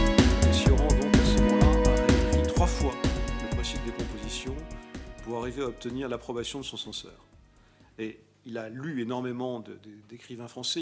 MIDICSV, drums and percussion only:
0, 0, Header, 1, 2, 480
1, 0, Start_track
1, 0, Tempo, 476190
1, 664, Time_signature, 4, 2, 24, 8
1, 10503, End_track
2, 0, Start_track
2, 0, Title_t, "Drums"
2, 65, Note_on_c, 9, 42, 37
2, 166, Note_off_c, 9, 42, 0
2, 185, Note_on_c, 9, 36, 109
2, 185, Note_on_c, 9, 38, 121
2, 185, Note_on_c, 9, 42, 64
2, 286, Note_off_c, 9, 36, 0
2, 286, Note_off_c, 9, 38, 0
2, 286, Note_off_c, 9, 42, 0
2, 306, Note_on_c, 9, 42, 37
2, 407, Note_off_c, 9, 42, 0
2, 427, Note_on_c, 9, 42, 86
2, 527, Note_off_c, 9, 42, 0
2, 546, Note_on_c, 9, 42, 36
2, 647, Note_off_c, 9, 42, 0
2, 665, Note_on_c, 9, 36, 114
2, 666, Note_on_c, 9, 42, 58
2, 766, Note_off_c, 9, 36, 0
2, 767, Note_off_c, 9, 42, 0
2, 785, Note_on_c, 9, 42, 36
2, 886, Note_off_c, 9, 42, 0
2, 905, Note_on_c, 9, 42, 82
2, 1006, Note_off_c, 9, 42, 0
2, 1026, Note_on_c, 9, 42, 35
2, 1127, Note_off_c, 9, 42, 0
2, 1145, Note_on_c, 9, 36, 114
2, 1146, Note_on_c, 9, 38, 107
2, 1146, Note_on_c, 9, 42, 58
2, 1246, Note_off_c, 9, 36, 0
2, 1247, Note_off_c, 9, 38, 0
2, 1247, Note_off_c, 9, 42, 0
2, 1266, Note_on_c, 9, 42, 36
2, 1367, Note_off_c, 9, 42, 0
2, 1386, Note_on_c, 9, 42, 86
2, 1487, Note_off_c, 9, 42, 0
2, 1505, Note_on_c, 9, 42, 36
2, 1605, Note_off_c, 9, 42, 0
2, 1625, Note_on_c, 9, 38, 34
2, 1625, Note_on_c, 9, 42, 57
2, 1626, Note_on_c, 9, 36, 114
2, 1726, Note_off_c, 9, 36, 0
2, 1726, Note_off_c, 9, 38, 0
2, 1726, Note_off_c, 9, 42, 0
2, 1745, Note_on_c, 9, 42, 35
2, 1846, Note_off_c, 9, 42, 0
2, 1864, Note_on_c, 9, 42, 84
2, 1964, Note_off_c, 9, 42, 0
2, 1985, Note_on_c, 9, 42, 37
2, 2086, Note_off_c, 9, 42, 0
2, 2105, Note_on_c, 9, 36, 107
2, 2106, Note_on_c, 9, 38, 113
2, 2106, Note_on_c, 9, 42, 61
2, 2206, Note_off_c, 9, 36, 0
2, 2206, Note_off_c, 9, 38, 0
2, 2206, Note_off_c, 9, 42, 0
2, 2224, Note_on_c, 9, 42, 36
2, 2325, Note_off_c, 9, 42, 0
2, 2344, Note_on_c, 9, 42, 82
2, 2445, Note_off_c, 9, 42, 0
2, 2465, Note_on_c, 9, 42, 36
2, 2565, Note_off_c, 9, 42, 0
2, 2585, Note_on_c, 9, 36, 109
2, 2585, Note_on_c, 9, 42, 56
2, 2686, Note_off_c, 9, 36, 0
2, 2686, Note_off_c, 9, 42, 0
2, 2704, Note_on_c, 9, 42, 37
2, 2805, Note_off_c, 9, 42, 0
2, 2825, Note_on_c, 9, 42, 79
2, 2926, Note_off_c, 9, 42, 0
2, 2944, Note_on_c, 9, 42, 33
2, 3045, Note_off_c, 9, 42, 0
2, 3064, Note_on_c, 9, 38, 109
2, 3064, Note_on_c, 9, 42, 58
2, 3066, Note_on_c, 9, 36, 110
2, 3165, Note_off_c, 9, 38, 0
2, 3165, Note_off_c, 9, 42, 0
2, 3166, Note_off_c, 9, 36, 0
2, 3184, Note_on_c, 9, 42, 35
2, 3285, Note_off_c, 9, 42, 0
2, 3304, Note_on_c, 9, 42, 81
2, 3404, Note_off_c, 9, 42, 0
2, 3423, Note_on_c, 9, 42, 35
2, 3524, Note_off_c, 9, 42, 0
2, 3544, Note_on_c, 9, 42, 58
2, 3545, Note_on_c, 9, 36, 108
2, 3645, Note_off_c, 9, 42, 0
2, 3646, Note_off_c, 9, 36, 0
2, 3665, Note_on_c, 9, 42, 36
2, 3766, Note_off_c, 9, 42, 0
2, 3786, Note_on_c, 9, 38, 34
2, 3786, Note_on_c, 9, 42, 87
2, 3887, Note_off_c, 9, 38, 0
2, 3887, Note_off_c, 9, 42, 0
2, 3905, Note_on_c, 9, 42, 37
2, 4006, Note_off_c, 9, 42, 0
2, 4025, Note_on_c, 9, 36, 106
2, 4026, Note_on_c, 9, 38, 108
2, 4026, Note_on_c, 9, 42, 61
2, 4126, Note_off_c, 9, 36, 0
2, 4127, Note_off_c, 9, 38, 0
2, 4127, Note_off_c, 9, 42, 0
2, 4145, Note_on_c, 9, 42, 35
2, 4245, Note_off_c, 9, 42, 0
2, 4265, Note_on_c, 9, 42, 80
2, 4366, Note_off_c, 9, 42, 0
2, 4386, Note_on_c, 9, 42, 35
2, 4487, Note_off_c, 9, 42, 0
2, 4504, Note_on_c, 9, 42, 57
2, 4505, Note_on_c, 9, 36, 104
2, 4605, Note_off_c, 9, 42, 0
2, 4606, Note_off_c, 9, 36, 0
2, 4626, Note_on_c, 9, 42, 36
2, 4726, Note_off_c, 9, 42, 0
2, 4745, Note_on_c, 9, 42, 80
2, 4846, Note_off_c, 9, 42, 0
2, 4865, Note_on_c, 9, 42, 35
2, 4966, Note_off_c, 9, 42, 0
2, 4985, Note_on_c, 9, 36, 105
2, 4985, Note_on_c, 9, 38, 102
2, 4985, Note_on_c, 9, 42, 61
2, 5086, Note_off_c, 9, 36, 0
2, 5086, Note_off_c, 9, 38, 0
2, 5086, Note_off_c, 9, 42, 0
2, 5106, Note_on_c, 9, 42, 37
2, 5207, Note_off_c, 9, 42, 0
2, 5225, Note_on_c, 9, 42, 85
2, 5326, Note_off_c, 9, 42, 0
2, 5345, Note_on_c, 9, 42, 38
2, 5446, Note_off_c, 9, 42, 0
2, 5464, Note_on_c, 9, 38, 31
2, 5464, Note_on_c, 9, 42, 57
2, 5465, Note_on_c, 9, 36, 104
2, 5565, Note_off_c, 9, 38, 0
2, 5565, Note_off_c, 9, 42, 0
2, 5566, Note_off_c, 9, 36, 0
2, 5586, Note_on_c, 9, 42, 36
2, 5686, Note_off_c, 9, 42, 0
2, 5706, Note_on_c, 9, 42, 87
2, 5807, Note_off_c, 9, 42, 0
2, 5826, Note_on_c, 9, 42, 37
2, 5926, Note_off_c, 9, 42, 0
2, 5945, Note_on_c, 9, 36, 102
2, 5946, Note_on_c, 9, 38, 104
2, 5946, Note_on_c, 9, 42, 62
2, 6046, Note_off_c, 9, 36, 0
2, 6047, Note_off_c, 9, 38, 0
2, 6047, Note_off_c, 9, 42, 0
2, 6067, Note_on_c, 9, 42, 36
2, 6168, Note_off_c, 9, 42, 0
2, 6186, Note_on_c, 9, 42, 84
2, 6286, Note_off_c, 9, 42, 0
2, 6307, Note_on_c, 9, 42, 36
2, 6408, Note_off_c, 9, 42, 0
2, 6425, Note_on_c, 9, 36, 107
2, 6427, Note_on_c, 9, 42, 58
2, 6526, Note_off_c, 9, 36, 0
2, 6527, Note_off_c, 9, 42, 0
2, 6547, Note_on_c, 9, 42, 38
2, 6648, Note_off_c, 9, 42, 0
2, 6666, Note_on_c, 9, 42, 84
2, 6767, Note_off_c, 9, 42, 0
2, 6785, Note_on_c, 9, 42, 35
2, 6886, Note_off_c, 9, 42, 0
2, 6905, Note_on_c, 9, 36, 104
2, 6905, Note_on_c, 9, 38, 105
2, 6905, Note_on_c, 9, 42, 61
2, 7006, Note_off_c, 9, 36, 0
2, 7006, Note_off_c, 9, 38, 0
2, 7006, Note_off_c, 9, 42, 0
2, 7026, Note_on_c, 9, 42, 37
2, 7127, Note_off_c, 9, 42, 0
2, 7145, Note_on_c, 9, 42, 90
2, 7246, Note_off_c, 9, 42, 0
2, 7265, Note_on_c, 9, 42, 38
2, 7366, Note_off_c, 9, 42, 0
2, 7385, Note_on_c, 9, 36, 104
2, 7385, Note_on_c, 9, 42, 61
2, 7486, Note_off_c, 9, 36, 0
2, 7486, Note_off_c, 9, 42, 0
2, 7505, Note_on_c, 9, 42, 38
2, 7605, Note_off_c, 9, 42, 0
2, 7625, Note_on_c, 9, 38, 34
2, 7625, Note_on_c, 9, 42, 89
2, 7726, Note_off_c, 9, 38, 0
2, 7726, Note_off_c, 9, 42, 0
2, 7745, Note_on_c, 9, 42, 38
2, 7845, Note_off_c, 9, 42, 0
2, 7865, Note_on_c, 9, 36, 104
2, 7865, Note_on_c, 9, 38, 110
2, 7865, Note_on_c, 9, 42, 63
2, 7966, Note_off_c, 9, 36, 0
2, 7966, Note_off_c, 9, 38, 0
2, 7966, Note_off_c, 9, 42, 0
2, 7984, Note_on_c, 9, 42, 37
2, 8084, Note_off_c, 9, 42, 0
2, 8104, Note_on_c, 9, 42, 85
2, 8205, Note_off_c, 9, 42, 0
2, 8224, Note_on_c, 9, 42, 36
2, 8324, Note_off_c, 9, 42, 0
2, 10503, End_track
0, 0, End_of_file